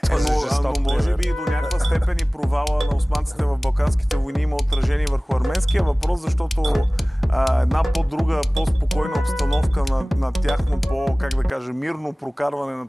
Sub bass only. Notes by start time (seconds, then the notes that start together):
0.03 F#1
0.27 F#1
0.75 F#1
1.71 F#1
1.85 C#2
1.95 F#1
2.19 F#1
2.67 F#1
3.63 F#1
3.77 C#2
3.87 F#1
4.11 F#1
4.59 F#1
5.55 F#1
5.69 C#2
5.79 F#1
6.03 F#1
6.51 F#1
7.13 F#1
7.47 C#2
7.71 F#1
7.95 F#1
8.43 F#1
9.39 F#1
9.53 C#2
9.63 F#1
9.87 F#1
10.35 F#1
11.31 F#1
11.45 C#2